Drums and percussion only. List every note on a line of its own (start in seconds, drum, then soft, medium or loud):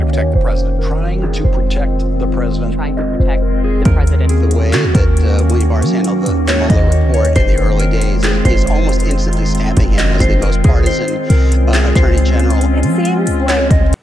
1.23 clap loud
2.98 clap loud
3.85 kick loud
3.85 closed hi-hat medium
4.07 closed hi-hat medium
4.29 closed hi-hat medium
4.51 closed hi-hat medium
4.73 clap loud
4.73 closed hi-hat medium
4.95 kick loud
4.95 closed hi-hat medium
5.17 closed hi-hat medium
5.39 closed hi-hat soft
5.50 closed hi-hat medium
5.61 closed hi-hat medium
5.82 closed hi-hat medium
6.04 closed hi-hat medium
6.26 closed hi-hat medium
6.48 clap loud
6.48 closed hi-hat medium
6.70 kick medium
6.70 closed hi-hat medium
6.92 closed hi-hat medium
7.14 closed hi-hat soft
7.25 closed hi-hat medium
7.36 kick loud
7.36 closed hi-hat medium
7.58 closed hi-hat medium
7.80 closed hi-hat medium
8.01 closed hi-hat medium
8.24 clap loud
8.24 closed hi-hat medium
8.45 kick medium
8.45 closed hi-hat medium
8.67 closed hi-hat medium
8.89 closed hi-hat soft
9.00 closed hi-hat medium
9.11 closed hi-hat medium
9.33 closed hi-hat medium
9.55 closed hi-hat medium
9.77 kick medium
9.77 closed hi-hat medium
9.99 clap loud
9.99 closed hi-hat medium
10.20 kick loud
10.20 closed hi-hat medium
10.42 closed hi-hat medium
10.64 kick loud
10.64 closed hi-hat medium
10.86 closed hi-hat medium
11.08 closed hi-hat medium
11.30 closed hi-hat medium
11.52 closed hi-hat medium
11.74 clap loud
11.74 closed hi-hat medium
11.95 kick loud
11.95 closed hi-hat medium
12.18 closed hi-hat medium
12.39 closed hi-hat soft
12.50 closed hi-hat medium
12.61 closed hi-hat medium
12.83 closed hi-hat medium
13.05 closed hi-hat medium
13.27 closed hi-hat medium
13.49 clap loud
13.49 closed hi-hat medium
13.71 kick medium
13.71 closed hi-hat medium